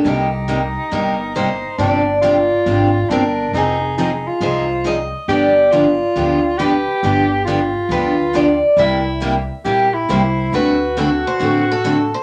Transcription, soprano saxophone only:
0.05 1.75 D#4 loud
1.78 2.19 D4 loud
2.22 3.11 F4 loud
3.09 3.53 D4 medium
3.54 3.95 D#4 loud
3.98 4.29 D#4 medium
4.27 5.07 F4 loud
5.29 5.73 G4 loud
5.72 6.60 F4 loud
6.58 7.44 G4 loud
7.45 8.73 F4 medium
8.78 9.39 E4 medium
9.65 9.95 G4 medium
9.94 10.53 E4 loud
10.55 12.22 F#4 loud

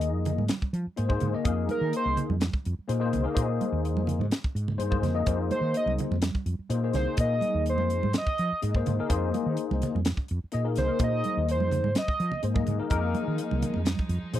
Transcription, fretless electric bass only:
0.00 0.15 D#2 medium
0.15 0.37 F2 medium
0.38 0.49 G#2 medium
0.62 muted fretless electric bass stroke soft
0.73 0.85 F3 medium
0.87 muted fretless electric bass stroke soft
0.99 1.20 G#2 medium
1.22 1.33 G#2 medium
1.35 muted fretless electric bass stroke soft
1.45 1.67 F2 medium
1.81 1.92 D#3 medium
2.06 2.16 C2 medium
2.17 muted fretless electric bass stroke soft
2.30 2.51 F2 medium
2.66 2.77 F2 medium
2.79 muted fretless electric bass stroke soft
2.89 3.11 A#2 medium
3.15 3.25 C2 medium
3.36 3.58 A#2 medium
3.72 3.97 D#2 medium
3.97 4.18 F2 medium
4.19 4.30 G#2 medium
4.44 muted fretless electric bass stroke soft
4.55 4.77 G#2 medium
4.79 5.01 G2 medium
5.02 5.24 F2 medium
5.27 5.49 F2 medium
5.61 5.73 D#3 medium
5.86 5.97 C2 medium
5.98 muted fretless electric bass stroke soft
6.11 6.33 F2 medium
6.35 muted fretless electric bass stroke soft
6.46 6.58 F2 medium
6.59 muted fretless electric bass stroke soft
6.70 6.92 A#2 medium
6.94 7.06 C2 medium
7.18 7.40 A#2 medium
7.54 7.80 D#2 medium
7.80 8.01 F2 medium
8.04 8.14 G#2 medium
8.27 muted fretless electric bass stroke soft
8.39 8.50 F3 medium
8.52 muted fretless electric bass stroke soft
8.63 8.84 G#2 medium
8.88 8.98 G#2 medium
9.01 muted fretless electric bass stroke soft
9.09 9.31 F2 medium
9.46 9.56 D#3 medium
9.71 9.81 C2 medium
9.83 muted fretless electric bass stroke soft
9.95 10.16 F2 medium
10.31 10.41 F2 medium
10.44 muted fretless electric bass stroke soft
10.54 10.75 A#2 medium
10.77 10.88 C2 medium
11.00 11.22 A#2 medium
11.37 11.60 D#2 medium
11.60 11.82 F2 medium
11.84 11.94 G#2 medium
12.08 muted fretless electric bass stroke soft
12.20 12.31 F3 medium
12.32 muted fretless electric bass stroke soft
12.43 12.65 G#2 medium
12.67 12.79 G#2 medium
12.81 muted fretless electric bass stroke soft
12.91 13.13 F2 medium
13.28 13.38 D#3 medium
13.52 13.62 C2 medium
13.64 muted fretless electric bass stroke soft
13.76 13.97 F2 medium
13.99 muted fretless electric bass stroke soft
14.09 14.21 F2 loud
14.23 muted fretless electric bass stroke soft
14.34 14.40 A#2 medium

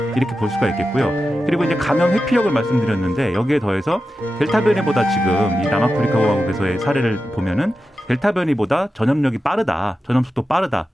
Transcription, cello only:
0.00 0.11 A#2 medium
0.45 1.03 G3 medium
1.02 1.31 D3 medium
1.61 1.86 C3 medium
1.87 2.47 C3 medium
2.45 3.33 A#2 medium
4.20 4.47 A#2 medium
4.49 4.80 A#2 medium
4.79 5.68 G3 medium
5.67 5.97 D3 medium
5.96 6.55 C3 medium
6.53 7.69 A#2 medium

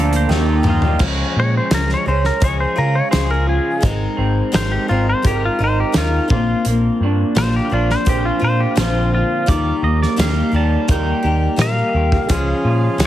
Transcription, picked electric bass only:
0.00 0.25 D2 medium
0.29 0.60 D#2 medium
0.65 0.95 D#2 medium
1.00 1.22 C#2 medium
1.36 1.58 A#2 medium
1.71 1.93 C#2 medium
2.07 2.29 C#2 medium
2.42 2.64 C#2 medium
2.78 3.00 C#3 medium
3.14 3.58 C#2 medium
3.83 4.05 G#1 medium
4.18 4.40 G#1 loud
4.54 4.76 G#1 medium
4.90 5.12 G#1 medium
5.25 5.47 G#1 medium
5.60 5.82 G#1 medium
5.95 6.17 D#2 medium
6.30 6.53 A#1 medium
6.66 6.88 A#1 medium
7.00 7.23 G2 medium
7.36 7.58 A#1 medium
7.72 7.94 A#1 medium
8.06 8.29 A#1 medium
8.42 8.64 A#2 loud
8.77 9.22 A#1 medium
9.49 9.70 D#2 medium
9.83 10.05 D#2 medium
10.19 10.41 D#2 medium
10.53 10.75 D#2 loud
10.89 11.11 D#2 medium
11.24 11.46 D#2 medium
11.58 11.80 A#2 medium
11.94 12.16 D#2 medium
12.30 12.52 C#2 medium
12.65 12.87 A#2 medium
12.99 13.06 C#2 medium

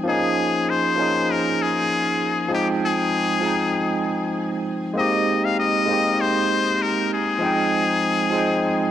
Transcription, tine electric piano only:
0.04 0.94 F3 medium
0.04 0.95 A#3 medium
0.04 0.95 C#4 medium
0.09 0.96 D#4 medium
0.09 0.97 G#4 medium
0.95 2.47 F3 medium
0.95 2.48 A#3 medium
0.95 2.48 C#4 medium
1.00 2.49 D#4 medium
1.00 2.50 G#4 medium
2.48 3.39 F3 medium
2.48 3.40 G#3 medium
2.48 3.40 C4 medium
2.54 3.41 D#4 medium
2.54 3.42 G5 loud
3.40 4.92 F3 medium
3.40 4.93 G#3 medium
3.40 4.94 C4 medium
3.46 4.94 D#4 medium
3.46 4.95 G5 medium
4.94 5.84 G#3 medium
4.94 5.84 A#3 medium
4.94 5.85 C4 medium
4.99 5.86 D#4 medium
4.99 5.87 G4 medium
5.86 7.37 G#3 medium
5.86 7.38 A#3 medium
5.86 7.39 C4 medium
5.91 7.39 D#4 medium
5.91 7.40 G4 medium
7.39 8.29 F3 medium
7.39 8.29 G#3 medium
7.39 8.30 C4 medium
7.44 8.31 D#4 medium
7.44 8.32 G5 medium
8.30 8.90 F3 medium
8.30 8.90 G#3 medium
8.30 8.90 C4 medium
8.36 8.90 D#4 medium
8.36 8.90 G5 medium

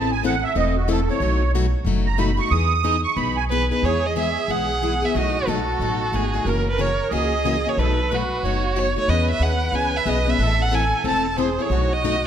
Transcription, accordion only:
0.00 0.10 A5 medium
0.12 0.23 G#5 loud
0.25 0.44 F#5 medium
0.44 0.56 E5 loud
0.56 0.76 D#5 medium
0.77 0.88 F#4 medium
0.90 1.09 A4 medium
1.10 1.52 C#5 medium
2.07 2.19 A#5 medium
2.19 2.39 B5 medium
2.39 2.52 C#6 loud
2.51 3.01 D#6 loud
3.04 3.16 C#6 loud
3.16 3.36 B5 medium
3.37 3.45 G#5 loud
3.82 5.18 G#4 medium
5.14 6.50 F#4 medium
6.45 7.13 A#4 medium
7.09 7.72 G#4 loud
7.76 8.11 A4 medium
8.08 8.43 B4 medium
8.44 8.92 C#5 loud
9.08 10.43 B4 medium
10.39 11.40 A4 medium
11.37 11.71 G#4 medium
11.70 12.27 F#4 medium

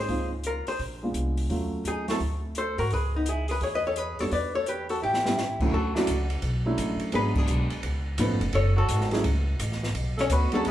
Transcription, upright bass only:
0.09 0.63 C#2 medium
0.67 muted upright bass stroke soft
0.79 1.12 A#1 medium
1.14 1.47 C2 medium
1.49 1.82 D#2 medium
1.84 2.17 D#2 medium
2.20 2.74 D2 medium
2.78 2.90 G#2 medium
2.91 3.58 C#2 medium
3.61 4.15 E2 medium
4.19 4.31 F2 medium
4.31 4.98 E2 medium
5.02 5.56 A1 medium
5.60 5.72 B1 medium
5.72 6.06 D2 medium
6.07 6.42 C#2 medium
6.42 6.77 B1 medium
6.77 6.98 A1 medium
6.99 muted upright bass stroke soft
7.12 7.47 G#1 medium
7.47 7.69 B1 medium
7.70 muted upright bass stroke soft
7.83 8.17 C#2 medium
8.18 8.28 A1 loud
8.28 8.39 G#1 medium
8.40 8.52 F1 medium
8.53 8.87 F#1 medium
8.88 9.23 G#1 medium
9.24 9.58 C#2 medium
9.59 9.93 A1 loud
9.94 10.28 B1 medium
10.29 10.50 D2 medium
10.52 muted upright bass stroke soft
10.65 10.70 E2 medium

